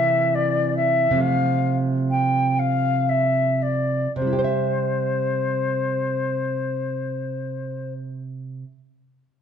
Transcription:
0.00 1.10 C3 medium
0.00 1.13 E3 medium
0.00 1.14 A#3 medium
0.00 0.36 E5 loud
0.35 0.76 D5 loud
0.77 1.22 E5 loud
1.11 4.06 C3 medium
1.11 4.08 F3 medium
1.17 4.10 A3 medium
1.17 1.77 F5 loud
2.10 2.61 G5 loud
2.59 3.10 F5 loud
3.09 3.64 E5 loud
3.62 4.15 D5 medium
4.16 8.63 C3 medium
4.16 7.93 C5 medium
4.22 8.66 G3 medium
4.27 4.38 E4 medium
4.33 8.72 G4 medium
4.39 4.44 C5 medium
4.44 8.78 E5 medium

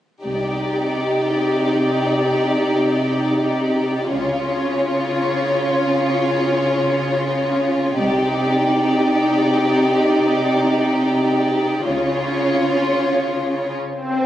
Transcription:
0.24 0.85 C2 soft
0.24 4.07 C3 soft
0.24 4.07 D#4 soft
0.24 4.07 G4 soft
0.24 4.08 D5 soft
4.10 4.72 C#2 soft
4.10 7.94 C#3 soft
4.10 7.94 C#4 soft
4.10 7.94 F4 soft
4.10 7.94 C#5 soft
7.98 8.59 C2 soft
7.98 11.86 C3 medium
7.98 11.81 D#4 medium
7.98 11.81 G4 soft
7.98 11.81 D5 soft
11.85 12.46 C#2 soft
11.85 13.75 C#3 soft
11.85 13.75 C#4 soft
11.85 13.75 F4 soft
11.85 13.75 C#5 soft
13.79 swell soft

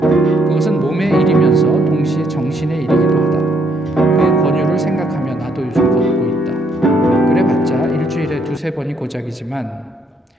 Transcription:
0.02 0.96 D#3 medium
0.02 0.96 F#3 medium
0.02 0.96 A#3 medium
0.02 0.96 C#4 medium
0.02 0.12 D#4 medium
0.11 1.00 F4 medium
1.11 1.28 D#3 medium
1.11 1.29 F#3 medium
1.11 1.29 A#3 medium
1.11 1.29 C#4 medium
1.11 1.30 F#4 medium
1.32 2.50 D#3 medium
1.32 2.50 F#3 medium
1.32 2.51 A#3 medium
1.32 2.51 C#4 medium
1.32 2.51 F#4 medium
2.88 3.82 D#3 medium
2.88 3.82 F#3 medium
2.88 3.82 A#3 medium
2.88 3.83 C#4 medium
2.88 3.83 F4 medium
3.96 4.14 D#3 medium
3.96 4.14 F#3 medium
3.96 4.14 A#3 medium
3.96 4.15 C#4 medium
3.96 4.15 D#4 medium
4.18 5.36 D#3 medium
4.18 5.37 F#3 medium
4.18 5.37 A#3 medium
4.18 5.37 C#4 medium
4.18 5.38 F#4 medium
5.75 6.68 E3 medium
5.75 5.83 F#3 medium
5.75 6.69 B3 medium
5.75 6.69 D4 medium
5.75 6.69 F#4 medium
5.82 6.71 G3 medium
6.82 7.00 E3 medium
6.82 7.00 G3 medium
6.82 7.00 B3 medium
6.82 7.01 D4 medium
6.82 7.01 A4 medium
7.02 8.21 E3 medium
7.02 8.21 G3 medium
7.02 8.22 B3 medium
7.02 8.22 D4 medium
7.02 7.09 F#4 medium
7.11 8.26 G4 medium

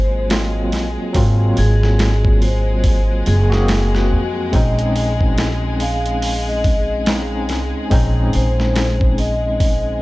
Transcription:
0.00 0.74 G#1 loud
0.00 0.26 F#3 medium
0.00 10.01 G#3 medium
0.00 0.27 A#3 medium
0.00 0.27 C4 medium
0.00 0.28 F4 medium
0.00 10.01 G#4 medium
0.00 0.26 C5 medium
0.30 1.11 F#3 medium
0.30 1.11 A#3 medium
0.30 1.11 C4 medium
0.30 1.12 F4 medium
0.30 snare loud
0.30 open hi-hat medium
0.72 0.96 A#1 medium
0.72 snare soft
0.72 open hi-hat medium
1.13 1.54 G#1 loud
1.13 3.22 F#3 medium
1.13 3.22 A#3 medium
1.13 3.23 C4 medium
1.13 3.23 F4 medium
1.13 kick loud
1.13 open hi-hat medium
1.57 3.27 G#1 medium
1.57 2.36 G#4 loud
1.57 open hi-hat medium
1.83 snare soft
1.99 snare loud
1.99 open hi-hat medium
2.25 kick loud
2.42 3.20 C5 medium
2.42 open hi-hat medium
2.84 kick loud
2.84 open hi-hat medium
3.26 4.13 F#1 medium
3.26 3.87 G#4 loud
3.26 open hi-hat medium
3.50 4.49 A#3 medium
3.50 4.50 C4 medium
3.50 4.48 F#4 loud
3.50 4.50 G#4 loud
3.50 snare medium
3.68 snare loud
3.68 open hi-hat medium
3.94 4.49 F#4 loud
3.94 snare soft
4.12 4.50 F2 medium
4.52 7.50 A#1 loud
4.52 7.02 G#3 medium
4.52 7.03 C4 medium
4.52 7.03 C#4 medium
4.52 7.04 D#4 loud
4.52 5.14 D#5 loud
4.52 kick loud
4.52 open hi-hat medium
4.79 closed hi-hat soft
4.96 open hi-hat medium
5.21 kick loud
5.38 snare loud
5.38 open hi-hat medium
5.80 6.41 F5 medium
5.80 open hi-hat medium
6.06 closed hi-hat soft
6.22 open hi-hat medium
6.49 7.02 D#5 loud
6.64 kick medium
6.64 open hi-hat medium
7.06 7.87 G#3 medium
7.06 7.88 C4 medium
7.06 7.88 C#4 medium
7.06 7.88 D#4 medium
7.06 snare loud
7.06 open hi-hat medium
7.49 7.72 C2 medium
7.49 snare soft
7.49 open hi-hat medium
7.90 8.30 A#1 loud
7.90 9.98 G#3 medium
7.90 9.99 C4 medium
7.90 9.99 C#4 medium
7.90 10.00 D#4 medium
7.90 kick loud
7.90 open hi-hat medium
8.33 10.01 A#1 medium
8.33 9.12 C5 medium
8.33 open hi-hat medium
8.60 snare soft
8.76 snare loud
8.76 open hi-hat medium
9.01 kick medium
9.18 9.97 D#5 medium
9.18 open hi-hat medium
9.60 kick loud
9.60 open hi-hat medium

